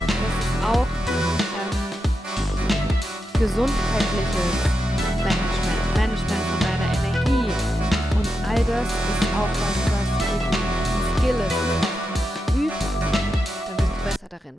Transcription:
Already playing: E1 G3 E5 F#5 D6
0.09 F#3 G3 D4 E4 F#4, snare, open hi-hat
0.29 open hi-hat
0.41 E1, open hi-hat
0.62 open hi-hat
0.74 F#3 G3 D4 E4 F#4, kick, open hi-hat
0.95 open hi-hat
1.06 E2 B4, open hi-hat
1.27 open hi-hat
1.39 snare
1.60 open hi-hat
1.72 G3 D4 E4 G4, kick, open hi-hat
1.92 snare, open hi-hat
2.04 kick, open hi-hat
2.24 F#3 G3 D4 E4 F#4, open hi-hat
2.37 G1, open hi-hat
2.57 F#3 G3 D4 E4 F#4, open hi-hat
2.70 E5, snare, open hi-hat
2.90 E5, kick, open hi-hat
3.02 F#3 G3 D4 E4 F#4, open hi-hat
3.23 open hi-hat
3.29 open hi-hat
3.35 E1 F#3 G3 D4 E4 F#4 F#6, kick, open hi-hat
3.45 open hi-hat
3.55 open hi-hat
3.68 open hi-hat
3.88 open hi-hat
4.00 E1, snare, open hi-hat
4.20 open hi-hat
4.33 F#3 G3 D4 E4 F#4, open hi-hat
4.53 B1, snare, open hi-hat
4.65 B1, kick, open hi-hat
4.86 open hi-hat
4.98 E1 G3 A3 D4 E4 A4 E5, snare, open hi-hat
5.18 E5, open hi-hat
5.30 F#3 G3 D4 E4 F#4, snare, open hi-hat
5.51 open hi-hat
5.63 E1, open hi-hat
5.84 open hi-hat
5.96 F#3 G3 D4 E4 F#4, kick, open hi-hat
6.16 open hi-hat
6.28 E2, open hi-hat
6.49 open hi-hat
6.60 E1, snare, open hi-hat
6.82 open hi-hat
6.93 G3 D4 E4 G4, kick, open hi-hat
7.14 B4, snare
7.26 A1 B4, kick, open hi-hat
7.47 F#3 G3 D4 E4 F#4
7.59 open hi-hat
7.79 F#3 G3 D4 E4 F#4, open hi-hat
7.86 open hi-hat
7.91 D2, snare, open hi-hat
8.02 open hi-hat
8.12 kick, open hi-hat
8.24 E1 F#3 G3 D4 E4 F#4, open hi-hat
8.45 open hi-hat
8.56 E1 F#3 G3 D4 E4 F#4 D6, kick, open hi-hat
8.77 open hi-hat
8.89 open hi-hat
9.10 open hi-hat
9.21 E1, snare, open hi-hat
9.42 open hi-hat
9.54 F#3 G3 D4 E4 F#4, open hi-hat
9.75 B1, snare, open hi-hat
9.87 B1, kick, open hi-hat
10.08 open hi-hat
10.19 E1 G3 A3 D4 E4 A4 E5, snare, open hi-hat
10.39 E5, open hi-hat
10.52 F#3 G3 D4 E4 F#4, snare, open hi-hat
10.73 open hi-hat
10.85 E1, open hi-hat
11.05 open hi-hat
11.17 F#3 G3 D4 E4 F#4, kick, open hi-hat
11.38 open hi-hat
11.50 E2 B4, open hi-hat
11.70 open hi-hat
11.83 snare, open hi-hat
12.03 open hi-hat
12.15 G3 D4 E4 G4, kick, open hi-hat
12.36 snare, open hi-hat
12.48 kick, open hi-hat
12.68 F#3 G3 D4 E4 F#4, open hi-hat
12.80 G1, open hi-hat
13.01 F#3 G3 D4 E4 F#4, open hi-hat
13.13 E5, snare, open hi-hat
13.34 E5, kick, open hi-hat
13.46 F#3 G3 D4 E4 F#4, open hi-hat
13.66 open hi-hat
13.78 E1 F#3 G3 D4 E4 F#4, kick, open hi-hat
13.99 open hi-hat
14.11 open hi-hat

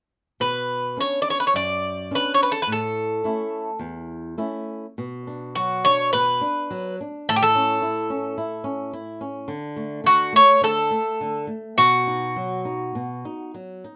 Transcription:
0.40 B2 B4
0.97 B3 C#4 D4 C#5
1.22 D5
1.30 C#5
1.40 B4
1.47 C#5
1.54 F#2 D5
2.11 B3 C#4 D4
2.15 B4
2.34 C#5
2.43 B4
2.52 A4
2.62 B4
2.67 A2
2.72 A4
3.24 A3 C#4 E4
3.79 E2
4.38 A3 C#4 E4
4.98 B2
5.27 D4
5.55 F#3 F#4
5.85 D4 C#5
6.13 B2 B4
6.41 D4
6.71 F#3
7.01 D4
7.29 A2 A4
7.36 G4
7.43 A4
7.55 C#4
7.82 E4
8.10 C#4
8.38 E4
8.64 C#4
8.93 E4
9.21 C#4
9.48 D3
9.76 A3
10.04 D3 F#4
10.33 A3 C#5
10.61 D3 A4
10.91 A3
11.21 D3
11.47 A3
11.78 B2 F#4
12.07 D#4
12.36 F#3
12.65 D#4
12.95 B2
13.25 D#4
13.54 F#3
13.84 D#4

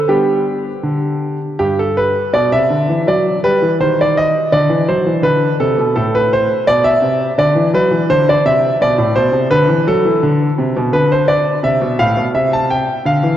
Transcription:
0.08 G3 B3 D4 G4
0.83 D3
1.59 G2 G4
1.79 A4
1.97 B4
2.33 B2 D5
2.52 C3 E5
2.70 D3
2.89 E3
3.07 F#3 D5
3.44 G3 B4
3.62 E3
3.80 D#3 C5
4.01 D5
4.17 D#5
4.52 D3 D5
4.70 E3
4.89 F#3 C5
5.06 E3
5.22 D3 B4
5.60 C3 A4
5.78 B2
5.96 A2 A4
6.15 B4
6.33 C5
6.67 B2 D5
6.84 E5
7.02 C3
7.38 D3 D5
7.55 E3
7.74 F#3 B4
7.91 E3
8.10 D3 C5
8.29 D5
8.46 C3 E5
8.81 B2 D5
8.98 A2
9.15 B2 C5
9.32 C3
9.50 D3 B4
9.69 E3
9.87 F#3 A4
10.05 E3
10.23 D3
10.59 C3
10.77 B2
10.93 D3 B4
11.12 C5
11.28 D5
11.63 C3 E5
11.81 B2
11.99 A2 F5
12.17 B2
12.35 C3 E5
12.53 A5
12.70 G5
13.05 D3 F5
13.23 E3

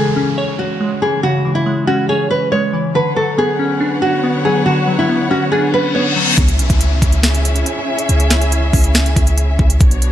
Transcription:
Already playing: C#3 E3 G#3 G#4, downlifter
0.16 C#4
0.38 C#5
0.59 F#4
0.81 G#3
1.02 E3 G#4
1.23 C#3 F#4
1.45 E3
1.55 E4
1.66 G#3
1.87 C#4 F#4
2.09 G#4 C#5
2.31 B4
2.52 G#3 C#5
2.73 E3
2.95 D3 B4 C#5 F#5
3.16 F#3 A4
3.38 B3 G#4
3.59 C#4
3.81 D4
4.02 F#4
4.23 B3
4.45 F#3 G#4
4.66 D3 F#4
4.88 F#3
4.99 E4
5.09 B3
5.31 C#4 F#4
5.52 D4 G#4, reverse cymbal
5.74 B4
5.95 B3 C#5
6.16 F#3
6.38 C#2 C#4 E4 G#4 E5, kick, closed hi-hat, downlifter
6.48 closed hi-hat
6.59 B1, closed hi-hat
6.70 C#2, kick, closed hi-hat
6.81 closed hi-hat
7.02 C#2, kick, closed hi-hat
7.12 closed hi-hat
7.23 finger snap, snare, closed hi-hat
7.35 closed hi-hat
7.45 closed hi-hat
7.56 closed hi-hat
7.66 closed hi-hat
7.99 closed hi-hat
8.09 C#2, closed hi-hat
8.20 closed hi-hat
8.30 finger snap, snare, closed hi-hat
8.42 closed hi-hat
8.52 closed hi-hat
8.73 C#2, kick, open hi-hat
8.84 closed hi-hat
8.95 finger snap, snare, closed hi-hat
9.06 closed hi-hat
9.16 C#2, kick, closed hi-hat
9.27 closed hi-hat
9.38 closed hi-hat
9.59 C#2, kick
9.70 closed hi-hat
9.81 B1 B3 D4 F#4 C#5, kick, closed hi-hat
9.91 closed hi-hat
10.02 closed hi-hat

